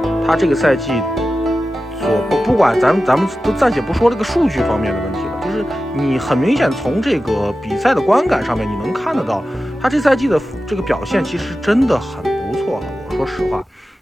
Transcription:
X:1
M:4/4
L:1/16
Q:1/4=106
K:Dmix
V:1 name="Nylon-string guitar"
E2 D4 E2 A6 z2 | A3 F3 E2 D8 | E12 z2 C D | D3 A3 G2 G F2 E E2 F2 |
D4 z8 z2 C D | D3 A3 G2 G2 D2 F2 F2 |]
V:2 name="Steel-string acoustic guitar"
[A,,CE]2 E2 C2 E2 C2 E2 C2 G,2 | G,2 G2 D2 G2 D2 G2 D2 G2 | D,2 F2 E2 F2 E2 F2 E2 F2 | D,2 G2 C2 A2 C2 G2 A2 B,,2 |
B,,2 F2 D2 B2 D2 F2 B2 D2 | D,2 G2 C2 A2 C2 G2 A2 C2 |]
V:3 name="Upright piano"
[A,Ec]12- [A,Ec]2 [G,A,d]2- | [G,A,d]12- [G,A,d]2 z2 | [DFe]16 | z16 |
z16 | z16 |]
V:4 name="Five-string banjo"
[E,A,CE]2 A,2 E2 C2 A,2 E2 C2 D,2 | D,2 A,2 G2 D2 A,2 G2 D2 A,2 | E,2 A,2 F2 D2 A,2 F2 D2 A,2 | z16 |
z16 | z16 |]
V:5 name="Analog synth bass" clef=bass
A,,,6 E,,2 A,,,6 G,,,2- | G,,,6 D,,2 G,,,6 C,,2 | D,,6 A,,,2 D,,6 C,,2 | D,,3 D,,6 z C,,2 A,,,2 B,,,2- |
B,,,3 B,,,6 z B,,,2 A,,,2 C,,2 | D,,3 D,,6 z C,,2 A,,,2 F,,,2 |]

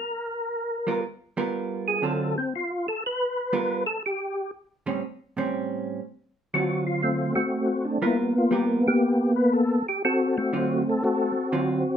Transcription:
X:1
M:4/4
L:1/8
Q:"Swing" 1/4=120
K:G
V:1 name="Tonewheel organ"
_B4 z3 ^G | A C ^E A B3 A | G2 z6 | z2 F ^E E F2 D |
E =F G G2 B A G | A F2 A A2 z2 |]
V:2 name="Tonewheel organ"
z8 | z8 | z8 | z4 [A,C] [A,C]3 |
[^A,B,]3 [A,B,]4 z | [CF] [A,C]3 [CF]4 |]
V:3 name="Hollow-body jazz guitar"
z3 [G,B,=F^A] z [G,B,FA]3 | [D,F,C^E] z4 z [G,B,=F^A] z | z3 [A,,G,^B,^C] z [A,,G,B,C]3 | z2 [D,F,C^E]3 z3 |
[G,B,=F^A] z [G,B,FA] z4 z | z2 [D,F,C^E] z3 [D,F,CE] z |]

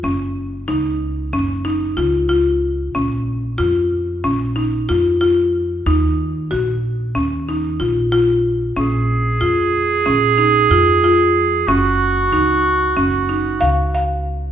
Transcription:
X:1
M:9/8
L:1/8
Q:3/8=62
K:Bbm
V:1 name="Clarinet"
z8 z | z8 z | z8 z | A8- A |
G8 z |]
V:2 name="Marimba"
D2 E2 D E F F2 | D2 F2 D E F F2 | E2 G2 D E F F2 | D2 F2 D E F F2 |
D2 E2 D E f f2 |]
V:3 name="Upright bass" clef=bass
G,,,2 D,,2 G,,,2 D,,3 | B,,,2 F,,2 B,,,2 F,,3 | E,,2 B,,,2 E,,2 B,,,3 | B,,,2 F,,2 B,,,2 F,,3 |
G,,,2 D,,2 G,,,2 D,,3 |]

